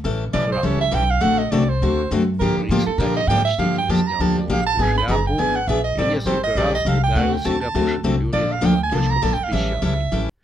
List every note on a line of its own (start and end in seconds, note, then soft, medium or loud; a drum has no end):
0.04 0.33 A1 loud
0.04 0.23 E3 medium
0.04 0.23 G3 medium
0.04 0.23 C#4 medium
0.04 0.24 E4 medium
0.04 0.23 A4 medium
0.33 0.62 B1 medium
0.33 0.44 E3 medium
0.33 0.44 G3 medium
0.33 0.44 C#4 medium
0.33 0.44 E4 medium
0.33 0.44 A4 medium
0.33 0.50 D5 medium
0.52 0.67 C5 medium
0.63 0.92 C#2 medium
0.63 0.82 E3 medium
0.63 0.82 G3 medium
0.63 0.82 C#4 medium
0.63 0.82 E4 medium
0.63 0.83 A4 medium
0.63 0.80 C#5 medium
0.81 0.96 E5 loud
0.91 1.21 B1 medium
0.91 1.02 E3 medium
0.91 1.03 G3 medium
0.91 1.03 C#4 medium
0.91 1.03 E4 medium
0.91 1.03 A4 medium
0.91 1.12 G5 loud
1.11 1.23 F5 loud
1.21 1.51 A1 medium
1.21 1.40 D3 medium
1.21 1.41 A3 medium
1.21 1.41 C4 medium
1.21 1.41 F#4 medium
1.21 1.41 A4 medium
1.21 1.40 F#5 loud
1.39 1.52 D#5 medium
1.51 1.80 C2 medium
1.51 1.62 D3 medium
1.51 1.62 A3 loud
1.51 1.63 C4 medium
1.51 1.63 F#4 medium
1.51 1.63 A4 loud
1.51 1.71 D5 medium
1.69 2.11 C5 medium
1.82 2.10 D2 medium
1.82 2.01 D3 medium
1.82 2.01 A3 medium
1.82 2.01 C4 medium
1.82 2.01 F#4 medium
1.82 2.01 A4 medium
2.11 2.40 F#2 loud
2.11 2.22 D3 loud
2.11 2.22 A3 medium
2.11 2.22 C4 medium
2.11 2.22 F#4 medium
2.11 2.23 A4 medium
2.39 2.56 G2 loud
2.39 2.60 D3 medium
2.39 2.60 F3 medium
2.39 2.60 A#3 medium
2.39 2.60 D4 medium
2.39 2.60 G4 medium
2.39 2.56 A#4 medium
2.57 2.72 D4 soft
2.57 muted upright bass stroke soft
2.69 2.86 A2 medium
2.69 2.81 D3 medium
2.69 2.81 F3 medium
2.69 2.81 A#3 medium
2.69 2.82 D4 loud
2.69 2.86 F4 medium
2.69 2.82 G4 medium
2.86 3.00 A4 medium
2.86 muted upright bass stroke soft
2.98 3.27 A#2 loud
2.98 3.19 D3 medium
2.98 3.19 F3 medium
2.98 3.19 A#3 medium
2.98 3.19 D4 medium
2.98 3.20 G4 medium
2.98 3.16 A#4 medium
3.17 3.29 D#5 loud
3.27 3.57 G#2 loud
3.27 3.40 D3 medium
3.27 3.40 F3 medium
3.27 3.40 A#3 medium
3.27 3.41 D4 loud
3.27 3.40 G4 loud
3.27 3.44 G5 loud
3.45 3.61 E5 loud
3.58 3.87 G2 medium
3.58 3.78 D3 medium
3.58 3.78 F3 medium
3.58 3.78 A#3 medium
3.58 3.78 D4 medium
3.58 3.78 G4 medium
3.58 3.76 F5 medium
3.78 3.92 G5 medium
3.88 4.17 F2 medium
3.88 4.00 D3 medium
3.88 4.00 F3 medium
3.88 4.00 A#3 medium
3.88 4.00 D4 medium
3.88 4.00 G4 medium
3.88 4.09 A5 medium
4.07 4.23 A#5 loud
4.19 4.47 D2 medium
4.19 4.38 D3 medium
4.19 4.39 F3 medium
4.19 4.39 A#3 medium
4.19 4.39 D4 medium
4.19 4.39 G4 medium
4.19 4.37 A5 medium
4.39 4.55 D5 medium
4.48 4.77 A#1 medium
4.48 4.59 D3 medium
4.48 4.59 F3 medium
4.48 4.59 A#3 medium
4.48 4.60 D4 medium
4.48 4.60 G4 medium
4.53 4.66 F5 medium
4.67 4.83 A5 loud
4.77 5.06 G#1 medium
4.77 4.97 E3 medium
4.77 4.98 B3 medium
4.77 4.98 D4 medium
4.77 4.98 G#4 medium
4.82 4.97 G#5 medium
4.98 5.04 B5 medium
5.08 5.36 F#1 medium
5.08 5.18 E3 medium
5.08 5.18 B3 medium
5.08 5.19 D4 medium
5.08 5.19 G#4 medium
5.08 5.26 A#5 medium
5.27 5.41 G5 medium
5.38 5.67 G#1 medium
5.38 5.57 E3 medium
5.38 5.57 B3 medium
5.38 5.57 D4 medium
5.38 5.57 G#4 medium
5.38 5.57 G#5 loud
5.56 5.69 F#5 loud
5.67 5.96 A#1 loud
5.67 5.78 E3 medium
5.67 5.78 B3 medium
5.67 5.78 D4 medium
5.67 5.79 G#4 medium
5.67 5.83 E5 medium
5.84 6.00 D#5 medium
5.97 6.24 A1 medium
5.97 6.17 D#3 medium
5.97 6.17 G3 medium
5.97 6.17 C4 medium
5.97 6.17 G4 medium
5.97 6.17 A4 medium
5.97 6.15 D5 medium
6.15 6.27 G4 soft
6.25 6.54 G1 medium
6.25 6.36 D#3 medium
6.25 6.37 G3 medium
6.25 6.37 C4 medium
6.25 6.37 G4 medium
6.25 6.37 A4 medium
6.25 6.43 C5 medium
6.44 6.59 D#5 loud
6.55 6.84 A#1 medium
6.55 6.76 D#3 medium
6.55 6.75 G3 medium
6.55 6.76 C4 medium
6.55 6.76 G4 medium
6.55 6.76 A4 medium
6.55 6.74 D5 medium
6.75 6.90 D#5 medium
6.85 7.14 C2 medium
6.85 6.96 D#3 medium
6.85 6.96 G3 medium
6.85 6.96 C4 medium
6.85 6.97 G4 medium
6.85 6.97 A4 loud
6.85 7.03 F5 medium
7.04 7.19 G5 loud
7.15 7.44 D2 medium
7.15 7.34 D3 medium
7.15 7.35 A3 medium
7.15 7.35 C4 medium
7.15 7.35 F#4 medium
7.15 7.35 A4 medium
7.15 7.35 F#5 loud
7.33 7.47 G5 medium
7.45 7.74 D#2 medium
7.45 7.55 D3 medium
7.45 7.55 A3 medium
7.45 7.55 C4 medium
7.45 7.55 F#4 medium
7.45 7.56 A4 medium
7.45 7.60 A5 medium
7.61 8.01 A5 medium
7.75 8.03 D2 medium
7.75 7.94 D3 medium
7.75 7.94 A3 medium
7.75 7.94 C4 medium
7.75 7.94 F#4 medium
7.75 7.94 A4 medium
8.03 8.32 C2 medium
8.03 8.15 D3 medium
8.03 8.15 A3 medium
8.03 8.15 C4 medium
8.03 8.15 F#4 medium
8.03 8.15 A4 medium
8.32 8.62 A#1 loud
8.32 8.52 D3 medium
8.32 8.52 F3 medium
8.32 8.52 A#3 medium
8.32 8.53 D4 medium
8.32 8.53 A4 medium
8.32 8.53 D5 medium
8.52 8.67 F5 medium
8.61 8.92 D2 medium
8.61 8.73 D3 medium
8.61 8.73 F3 medium
8.61 8.73 A#3 medium
8.61 8.73 D4 loud
8.61 8.73 A4 medium
8.65 8.82 G5 medium
8.84 8.96 G#5 medium
8.91 9.22 C2 medium
8.91 9.11 D3 medium
8.91 9.11 F3 medium
8.91 9.12 A#3 medium
8.91 9.12 D4 medium
8.91 9.12 A4 medium
8.91 9.12 A5 medium
9.11 9.25 A#5 loud
9.22 9.39 A#1 medium
9.22 9.33 D3 medium
9.22 9.33 F3 medium
9.22 9.33 A#3 medium
9.22 9.33 D4 medium
9.22 9.33 A4 medium
9.22 9.35 A5 medium
9.33 9.45 G5 medium
9.41 9.55 F5 medium
9.41 muted upright bass stroke soft
9.52 9.81 A1 medium
9.52 9.72 E3 medium
9.52 9.72 G3 medium
9.52 9.72 C#4 medium
9.52 9.72 E4 medium
9.52 9.72 A4 medium
9.52 10.30 E5 medium
9.82 10.11 C#2 medium
9.82 9.92 E3 medium
9.82 9.92 G3 medium
9.82 9.92 C#4 medium
9.82 9.93 E4 loud
9.82 9.93 A4 loud
10.12 10.30 A1 medium
10.12 10.30 E3 medium
10.12 10.30 G3 medium
10.12 10.30 C#4 medium
10.12 10.30 E4 medium
10.12 10.30 A4 medium